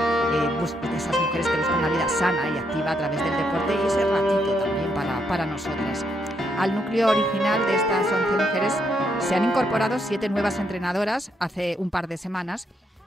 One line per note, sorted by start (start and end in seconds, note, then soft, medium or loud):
0.00 0.17 D#2 medium
0.00 0.17 G3 medium
0.00 0.17 A#3 medium
0.00 0.68 A#3 loud
0.00 0.17 D4 medium
0.00 0.17 F4 medium
0.21 0.72 D#2 medium
0.21 0.72 G3 medium
0.21 0.72 A#3 medium
0.21 0.72 D4 medium
0.21 0.72 G4 medium
0.82 1.23 D#2 medium
0.82 1.23 G3 medium
0.82 1.24 A#3 medium
0.82 1.23 D4 medium
0.82 1.24 F4 medium
1.13 1.28 C5 loud
1.32 1.63 D#2 medium
1.32 1.63 G3 medium
1.32 1.63 A#3 medium
1.32 1.63 D4 medium
1.32 1.63 G4 medium
1.45 1.64 A#4 loud
1.62 1.81 C5 medium
1.68 2.31 D#2 medium
1.68 2.32 G3 medium
1.68 2.32 A#3 medium
1.68 2.32 D4 medium
1.68 2.31 F4 medium
1.80 1.97 A#4 loud
1.95 2.12 C5 medium
2.11 2.43 A#4 loud
2.43 3.06 D#2 medium
2.43 3.06 G3 medium
2.43 3.06 A#3 medium
2.43 3.06 F4 medium
2.43 3.06 D5 medium
2.69 3.16 D#4 medium
3.16 3.48 D#2 medium
3.16 3.48 G3 medium
3.16 3.48 A#3 medium
3.16 3.30 C#4 medium
3.16 3.48 D4 medium
3.16 3.48 F4 medium
3.32 3.57 C#4 medium
3.54 3.86 D#2 medium
3.54 3.86 G3 medium
3.54 3.85 A#3 medium
3.54 3.66 A#3 medium
3.54 3.85 D4 medium
3.54 3.86 F4 medium
3.67 5.12 G3 loud
3.91 4.54 D#2 medium
3.91 4.54 G3 medium
3.91 4.54 A#3 medium
3.91 4.54 D4 medium
3.91 4.54 F4 medium
4.64 4.97 D#2 medium
4.64 4.97 G3 medium
4.64 4.97 A#3 medium
4.64 4.97 D4 medium
4.64 4.97 F4 medium
5.03 5.55 D#2 medium
5.03 5.55 G3 medium
5.03 5.55 A#3 medium
5.03 5.55 D4 medium
5.03 5.55 F4 medium
5.65 5.76 D#2 medium
5.65 5.76 G3 medium
5.65 5.76 A#3 medium
5.65 5.76 D4 medium
5.65 5.76 F4 medium
5.78 6.30 D#2 medium
5.78 6.30 G3 medium
5.78 6.30 A#3 medium
5.78 6.30 D4 medium
5.78 6.30 G4 loud
6.38 7.02 C#3 medium
6.38 7.02 G#3 medium
6.38 7.02 C4 medium
6.38 7.02 D#4 medium
6.38 7.02 F4 loud
7.07 7.22 C#5 loud
7.13 7.45 C#3 medium
7.13 7.45 G#3 medium
7.13 7.45 C4 medium
7.13 7.45 D#4 medium
7.13 7.45 G#4 medium
7.40 7.58 C#5 medium
7.52 7.82 C#3 medium
7.52 7.82 G#3 medium
7.52 7.82 C4 medium
7.52 7.82 D#4 medium
7.52 7.82 F4 medium
7.56 7.72 A#4 medium
7.72 7.91 A4 loud
7.88 8.51 C#3 medium
7.88 8.51 G#3 medium
7.88 8.50 C4 medium
7.88 8.51 D#4 medium
7.88 8.51 F4 medium
7.88 8.08 G#4 medium
8.07 8.25 A#4 loud
8.24 8.38 G#4 loud
8.39 8.59 D#4 loud
8.57 8.93 C#3 medium
8.57 8.93 C4 medium
8.57 8.75 C#4 medium
8.57 8.93 F4 medium
8.62 8.93 G#3 medium
8.62 8.93 D#4 medium
8.73 8.90 D#4 loud
8.89 9.07 C#4 medium
9.00 9.51 C#3 medium
9.00 9.51 G#3 medium
9.00 9.51 C4 medium
9.00 9.51 D#4 medium
9.00 9.51 F4 medium
9.06 9.23 A#3 medium
9.21 9.68 F3 loud
9.60 9.72 C#3 medium
9.60 9.72 G#3 medium
9.60 9.72 C4 medium
9.60 9.72 D#4 medium
9.60 9.72 G4 medium
9.74 10.26 C#3 medium
9.74 10.25 G#3 medium
9.74 10.26 C4 medium
9.74 10.26 D#4 medium
9.74 10.26 G#4 medium
10.36 10.58 D#2 medium
10.36 10.59 G3 medium
10.36 10.59 A#3 medium
10.36 10.59 D4 medium
10.36 10.59 F4 medium